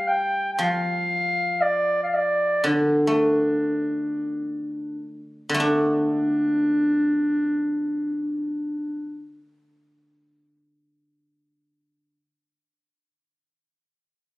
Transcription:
Already playing: guzheng G3
0.08 clarinet G5
0.53 clarinet G5
0.59 guzheng F3
0.63 clarinet F5
1.61 clarinet D5
2.03 clarinet F5
2.14 clarinet D5
2.64 guzheng D3, clarinet D4
3.07 guzheng A3
5.49 guzheng D3
5.54 guzheng A3
5.60 guzheng D4, clarinet D4

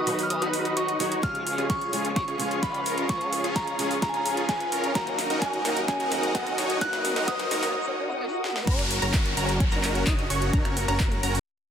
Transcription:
Already playing: string section F#4 B4 D#5 B5, synth bell D#6
0.06 analog synth bass B1, steel-string acoustic guitar D#3 F#3 B3 F#4, supersaw synth D#4 F#4 B4, open hi-hat
0.19 open hi-hat
0.23 synth bell F6
0.30 synth bell D#6, closed hi-hat
0.42 analog synth bass B1, supersaw synth D#4 F#4 B4, closed hi-hat
0.53 open hi-hat
0.65 closed hi-hat
0.77 analog synth bass B1, supersaw synth D#4 F#4 D#5, synth bell C#6, closed hi-hat
0.88 closed hi-hat
0.99 analog synth bass B1, steel-string acoustic guitar D#3 F#3 B3 F#4, supersaw synth D#4 F#4 C#5, open hi-hat
1.12 closed hi-hat
1.22 analog synth bass C#2, steel-string acoustic guitar C#3 F3 G#3 F4, supersaw synth C#4 F4 G#4, string section G#4 C#5 F5 C#6, synth bell F6, kick, snare, closed hi-hat, riser
1.35 closed hi-hat
1.47 open hi-hat
1.58 analog synth bass C#2, supersaw synth C#4 F4 G#4, closed hi-hat
1.70 synth bell C#6, kick, snare, closed hi-hat
1.81 closed hi-hat
1.92 analog synth bass C#2, steel-string acoustic guitar C#3 F3 G#3 F4, supersaw synth C#4 F4 G#4, open hi-hat
2.05 closed hi-hat
2.16 synth bell C#6, kick, snare, closed hi-hat
2.28 analog synth bass C#2, supersaw synth C#4 F4 G#4, closed hi-hat
2.38 steel-string acoustic guitar C#3 F3 G#3 F4, open hi-hat
2.51 closed hi-hat
2.63 analog synth bass C#2, synth bell B5, kick, snare, closed hi-hat
2.74 closed hi-hat
2.86 analog synth bass C#2, supersaw synth C#4 F4 A#4, open hi-hat
2.98 closed hi-hat
3.08 analog synth bass C#2, steel-string acoustic guitar C#3 F3 G#3 F4, supersaw synth C#4, synth bell C#6, kick, snare, closed hi-hat
3.21 closed hi-hat
3.33 open hi-hat
3.44 analog synth bass C#2, supersaw synth C#4 F4 G#4, closed hi-hat
3.56 synth bell A#5, kick, snare, closed hi-hat
3.67 closed hi-hat
3.78 analog synth bass C#2, steel-string acoustic guitar C#3 F3 G#3 F4, supersaw synth C#4 F4 G#4, open hi-hat
3.91 open hi-hat
4.02 synth bell A#5, kick, snare, closed hi-hat
4.09 synth bell G#5
4.14 analog synth bass C#2, supersaw synth C#4 F4 G#4, synth bell A#5, closed hi-hat
4.26 open hi-hat
4.37 closed hi-hat
4.49 analog synth bass C#2, supersaw synth B4, synth bell G#5, kick, snare, closed hi-hat
4.60 closed hi-hat
4.72 analog synth bass C#2, supersaw synth C#4 F4 A#4, open hi-hat
4.84 closed hi-hat
4.94 analog synth bass D#2, steel-string acoustic guitar D#3 F#3 A#3 F#4, string section A#4 D#5 F#5 D#6, synth bell A#5, kick, snare, closed hi-hat
5.07 closed hi-hat
5.19 snare, open hi-hat
5.30 analog synth bass D#2, supersaw synth D#4 F#4 A#4, closed hi-hat
5.42 synth bell G#5, kick, snare, closed hi-hat
5.53 closed hi-hat
5.64 analog synth bass D#2, steel-string acoustic guitar D#3 F#3 A#3 F#4, supersaw synth D#4 F#4 A#4, snare, open hi-hat
5.77 closed hi-hat
5.88 synth bell G#5, kick, snare, closed hi-hat
6.00 analog synth bass D#2, supersaw synth D#4 F#4 A#4, closed hi-hat
6.10 steel-string acoustic guitar D#3 F#3 A#3 F#4, snare, open hi-hat
6.23 closed hi-hat
6.35 analog synth bass D#2, supersaw synth D#4 F#4 D#5, synth bell F#5, kick, snare, closed hi-hat
6.47 closed hi-hat
6.58 analog synth bass D#2, supersaw synth D#4 F#4 C#5, snare, open hi-hat
6.70 closed hi-hat
6.80 analog synth bass D#2, steel-string acoustic guitar D#3 F#3 A#3 F#4, supersaw synth D#4 F#4 A#4, synth bell F#6, kick, snare, closed hi-hat
6.93 snare, closed hi-hat
7.05 snare, open hi-hat
7.16 analog synth bass D#2, supersaw synth D#4 F#4 A#4, snare, closed hi-hat
7.28 synth bell D#6, kick, snare, closed hi-hat
7.39 snare, closed hi-hat
7.50 analog synth bass D#2, steel-string acoustic guitar D#3 F#3 A#3 F#4, supersaw synth D#4 F#4 A#4, snare, open hi-hat
7.63 snare, open hi-hat
7.74 swell
8.44 snare
8.56 snare
8.67 analog synth bass F#1, string section C#3 F#3 A#3 F#4 A#4, supersaw synth C#4 F#4 A#4, synth pluck A#5, kick, closed hi-hat, crash, downlifter
8.79 finger snap, closed hi-hat
8.91 open hi-hat
9.02 analog synth bass F#1, supersaw synth C#4 F#4 A#4, synth pluck A#5, closed hi-hat
9.14 kick, clap, closed hi-hat
9.26 closed hi-hat
9.37 analog synth bass F#1, supersaw synth C#4 F#4 A#4, synth pluck A#5, open hi-hat
9.49 closed hi-hat
9.60 kick, closed hi-hat
9.72 analog synth bass F#1, supersaw synth C#4 F#4 A#4, synth pluck A#5, closed hi-hat
9.84 clap, open hi-hat
9.95 closed hi-hat
10.07 analog synth bass F#1, supersaw synth D#5, synth pluck D#6, kick, clap, closed hi-hat
10.19 closed hi-hat
10.30 analog synth bass F#1, supersaw synth C#4 F#4 C#5, synth pluck C#6, open hi-hat
10.42 closed hi-hat
10.53 analog synth bass F#1, supersaw synth C#4 F#4 A#4, synth pluck A#5, kick, closed hi-hat
10.65 finger snap, closed hi-hat
10.77 open hi-hat
10.88 analog synth bass F#1, supersaw synth C#4 F#4 A#4, synth pluck A#5, closed hi-hat
11.00 kick, clap, closed hi-hat
11.12 closed hi-hat
11.23 analog synth bass F#1, supersaw synth C#4 F#4 A#4, synth pluck A#5, open hi-hat
11.35 open hi-hat

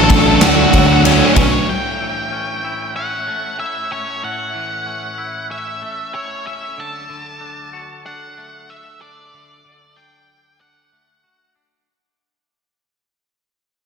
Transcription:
Already playing: fingered electric bass A1, felt piano A4, string section A4 F#5 C#6 E6
0.04 lead electric guitar A4
0.09 distorted electric guitar D3 F#3 A3 D4, lead electric guitar A4, kick, ride
0.19 lead electric guitar A4
0.27 lead electric guitar A4
0.36 lead electric guitar A4
0.41 fingered electric bass D2, distorted electric guitar D3 F#3 A3 D4, lead electric guitar F#4, felt piano D5, snare, ride
0.48 lead electric guitar F#4
0.56 lead electric guitar F#4
0.63 lead electric guitar F#4
0.71 fingered electric bass D2, distorted electric guitar D3 F#3 A3, lead electric guitar F#4, felt piano C#5, kick, ride
0.75 distorted electric guitar D4, lead electric guitar F#4
0.87 lead electric guitar F#4
0.93 lead electric guitar F#4
1.04 distorted electric guitar D3 F#3 A3 D4, lead electric guitar C#4, ride
1.12 lead electric guitar C#4
1.19 lead electric guitar C#4
1.26 lead electric guitar C#4
1.35 fingered electric bass B1, distorted electric guitar D3 F#3 A3 D4, lead electric guitar C#4 C#5, felt piano B4, kick, ride
1.42 lead electric guitar C#4
1.67 string section A2 A3 C#5 E5, clean electric guitar A2, lead electric guitar G5
2.00 clean electric guitar E3
2.32 clean electric guitar C#4
2.64 clean electric guitar E4
2.96 clean electric guitar C#4, lead electric guitar F#5
3.27 clean electric guitar A3
3.59 clean electric guitar E4, lead electric guitar E5
3.91 clean electric guitar C#4, lead electric guitar C#5
4.23 clean electric guitar A2, lead electric guitar F#5
4.55 clean electric guitar E3
4.86 clean electric guitar C#4
5.18 clean electric guitar E4
5.50 clean electric guitar C#4, lead electric guitar E5
5.82 clean electric guitar A3
6.14 clean electric guitar E4, lead electric guitar C#5
6.46 clean electric guitar C#4, lead electric guitar E5
6.77 string section D2 D3 F#3 A4, clean electric guitar D3, lead electric guitar A5
7.09 clean electric guitar D3
7.41 clean electric guitar D4
7.73 clean electric guitar F#4
8.05 clean electric guitar D4, lead electric guitar F#5
8.38 clean electric guitar A3
8.70 lead electric guitar E5
9.01 clean electric guitar D4, lead electric guitar D5
9.33 clean electric guitar D3
9.65 clean electric guitar D3
9.97 clean electric guitar D4, lead electric guitar G5
10.60 clean electric guitar D4, lead electric guitar F#5
10.92 clean electric guitar A3
11.24 clean electric guitar F#4
11.55 clean electric guitar D4

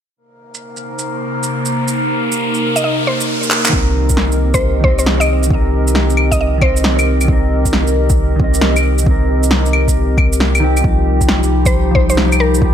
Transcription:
0.16 ambient pad C3 A#3 D#4 C5, synth texture A#3 A#4, riser
0.55 shaker
0.77 shaker
0.99 shaker
1.43 shaker
1.66 shaker
1.88 shaker
1.95 ambient pad A#4
2.32 shaker
2.54 shaker
2.76 synth pluck D#5, shaker
2.84 synth pluck D#5
3.07 synth pluck C5
3.21 shaker
3.43 shaker
3.51 clap
3.65 clean electric guitar D#3, clap, shaker
3.72 sub bass C2, ambient pad C4 G4 A#4 D#5, clean electric guitar C4, kick
3.77 clean electric guitar A#4
4.09 kick, shaker
4.17 snare
4.32 shaker
4.54 synth pluck C5, kick, shaker
4.80 clean electric guitar D#3 C4, synth pluck C5, kick
4.88 clean electric guitar D#5
4.99 synth pluck C5, shaker
5.06 snare
5.20 synth pluck D#5, claves, shaker
5.43 clean electric guitar D#3, shaker
5.50 clean electric guitar C4, kick
5.55 clean electric guitar A#4
5.88 shaker
5.95 snare
6.10 shaker
6.17 claves
6.32 synth pluck D#5, kick, shaker
6.41 synth pluck D#5
6.58 clean electric guitar D#3 C4, kick, claves
6.62 synth pluck C5, clean electric guitar D#5
6.77 shaker
6.84 snare
6.99 claves, shaker
7.21 clean electric guitar D#3, claves, shaker
7.28 clean electric guitar C4, kick
7.33 clean electric guitar A#4
7.65 kick, shaker
7.73 snare
7.87 shaker
8.10 kick, shaker
8.36 clean electric guitar D#3, kick
8.40 clean electric guitar C4
8.44 clean electric guitar D#5
8.54 shaker
8.61 snare
8.76 claves, shaker
8.98 shaker
9.03 clean electric guitar D#3 C4, kick
9.11 clean electric guitar A#4
9.43 shaker
9.51 snare
9.66 shaker
9.73 claves
9.88 kick, shaker
10.18 kick, claves
10.33 shaker
10.40 snare
10.55 claves, shaker
10.60 clean electric guitar D#3 C4
10.64 clean electric guitar G4
10.77 clean electric guitar F3, claves, shaker
10.84 sub bass C2, synth texture G3 G4, ambient pad D#4 F4, clean electric guitar D#4, kick
10.89 clean electric guitar G4
11.21 kick, shaker
11.29 snare
11.43 shaker
11.66 synth pluck C5, kick, shaker
11.91 clean electric guitar F3, synth pluck C5
11.95 clean electric guitar D#4 C5, kick
12.10 synth pluck C5, shaker
12.17 snare
12.32 claves, shaker
12.40 synth pluck A#4
12.54 clean electric guitar F3, shaker
12.61 clean electric guitar D#4 G4, kick

